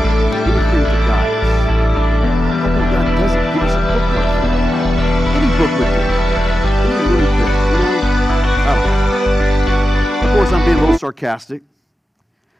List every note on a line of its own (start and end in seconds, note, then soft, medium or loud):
0.00 0.28 A1 medium
0.00 2.24 A2 medium
0.00 0.31 G3 medium
0.00 0.57 D4 medium
0.00 0.85 E4 medium
0.00 2.20 A4 medium
0.00 2.20 E5 medium
0.00 10.98 A5 medium
0.00 4.40 D6 medium
0.31 1.41 G3 medium
0.45 0.57 A1 medium
0.57 0.83 A1 loud
0.57 1.13 D4 medium
0.85 1.23 A1 medium
0.85 1.68 E4 medium
1.13 1.96 D4 medium
1.41 1.66 A1 medium
1.41 2.51 G3 soft
1.69 1.93 A1 loud
1.69 2.82 E4 medium
1.96 2.25 A1 medium
1.96 2.79 D4 medium
2.23 2.48 E1 medium
2.23 4.42 E2 medium
2.23 10.98 B4 medium
2.23 6.60 E5 medium
2.52 3.61 G3 medium
2.65 2.77 E1 medium
2.78 3.03 E1 medium
2.78 3.34 D4 medium
3.06 3.43 E1 medium
3.06 3.88 E4 medium
3.34 4.16 D4 medium
3.61 3.85 E1 medium
3.61 4.71 G3 medium
3.89 4.13 E1 medium
3.89 5.25 E4 soft
4.16 4.40 E1 medium
4.16 4.98 D4 medium
4.43 4.68 E1 loud
4.43 6.64 E2 medium
4.43 6.62 C#6 medium
4.72 5.81 G3 soft
4.84 4.97 E1 medium
4.98 5.22 E1 loud
4.98 5.54 D4 medium
5.25 5.62 E1 medium
5.25 6.08 E4 medium
5.54 6.36 D4 medium
5.81 6.06 E1 medium
5.81 6.64 G3 medium
6.09 6.33 E1 loud
6.09 6.70 E4 medium
6.36 6.61 E1 medium
6.36 7.19 D4 medium
6.63 6.88 G1 loud
6.63 8.84 G3 medium
6.63 10.98 F#5 medium
6.63 10.98 D6 medium
6.91 8.02 B3 medium
7.05 7.17 G1 medium
7.19 7.43 G1 loud
7.19 7.74 D4 medium
7.47 7.83 G1 medium
7.47 8.29 F#4 medium
7.74 8.57 D4 medium
8.02 8.26 G1 medium
8.02 9.12 B3 medium
8.29 8.53 G1 medium
8.29 8.44 E4 soft
8.44 9.66 F#4 soft
8.56 8.81 G1 medium
8.56 9.39 D4 medium
8.84 9.09 G1 loud
8.84 10.98 G3 medium
9.12 10.22 B3 soft
9.26 9.38 G1 medium
9.40 9.64 G1 loud
9.40 9.95 D4 medium
9.67 10.03 G1 medium
9.67 10.48 F#4 medium
9.95 10.77 D4 medium
10.21 10.46 G1 medium
10.21 10.98 B3 medium
10.49 10.73 G1 medium
10.49 10.98 F#4 medium
10.76 10.98 G1 medium
10.76 10.98 D4 soft
10.76 10.98 E4 medium